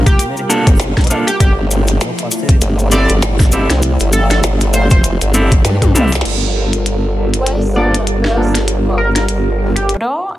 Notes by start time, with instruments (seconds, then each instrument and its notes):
Already playing: analog synth pad G3 F4 G4 A#4
0.06 analog synth lead G4, kick, closed hi-hat, maracas
0.19 closed hi-hat, maracas
0.37 maracas
0.49 clean electric guitar A#3 D4 F4 A4, maracas
0.67 wobble bass G1, kick, closed hi-hat, maracas
0.80 snare, closed hi-hat, maracas
0.97 kick, snare, closed hi-hat
1.01 closed hi-hat
1.04 closed hi-hat
1.07 clean electric guitar A#3 D4 F4, closed hi-hat, maracas
1.11 clean electric guitar A4
1.27 analog synth lead G4, closed hi-hat, maracas
1.40 wobble bass G1, analog synth pad F3 A3 E4, analog synth lead G4, kick, closed hi-hat, maracas
1.71 maracas
1.87 closed hi-hat, maracas
2.01 snare, closed hi-hat, maracas
2.18 closed hi-hat, maracas
2.31 maracas
2.49 kick, closed hi-hat, maracas
2.61 wobble bass G1, closed hi-hat, maracas
2.79 maracas
2.92 clean electric guitar C4 E4 G4 A4, analog synth lead D5, maracas
3.09 wobble bass G1, closed hi-hat, maracas
3.22 snare, closed hi-hat, maracas
3.40 kick, snare, closed hi-hat
3.52 clean electric guitar C4 E4 G4 A4, maracas
3.70 wobble bass C2, snare, closed hi-hat, maracas
3.82 closed hi-hat, maracas
4.00 wobble bass G1, closed hi-hat, maracas
4.13 analog synth lead A4, maracas
4.30 analog synth lead A4, snare, closed hi-hat, maracas
4.43 wobble bass G1, snare, closed hi-hat, maracas
4.60 closed hi-hat, maracas
4.73 analog synth lead C5, maracas
4.90 wobble bass F1, analog synth lead C5, kick, closed hi-hat, maracas
5.04 closed hi-hat, maracas
5.21 wobble bass G1, closed hi-hat, maracas
5.34 clean electric guitar C4 E4 G4 A4, maracas
5.51 kick, closed hi-hat, maracas
5.65 wobble bass G2, snare, closed hi-hat, maracas
5.82 kick, closed hi-hat, high tom, maracas
5.95 wobble bass C2, clean electric guitar C4 E4 G4 A4, mid tom, maracas
6.12 snare, closed hi-hat, maracas
6.15 snare
6.21 analog synth pad F4, snare
6.25 wobble bass G1, analog synth pad G3 A4 A#4, closed hi-hat, crash
6.73 closed hi-hat
6.86 closed hi-hat
7.34 closed hi-hat
7.46 closed hi-hat
7.76 clean electric guitar A#3 D4 F4 A4, analog synth lead D5
7.94 closed hi-hat
8.07 closed hi-hat
8.25 snare
8.37 clean electric guitar A#3 D4 F4 A4
8.55 snare, closed hi-hat
8.68 analog synth pad G4, closed hi-hat
8.98 analog synth lead A#4
9.15 analog synth lead A#4, snare, closed hi-hat
9.29 closed hi-hat
9.76 analog synth lead G4, closed hi-hat
9.89 closed hi-hat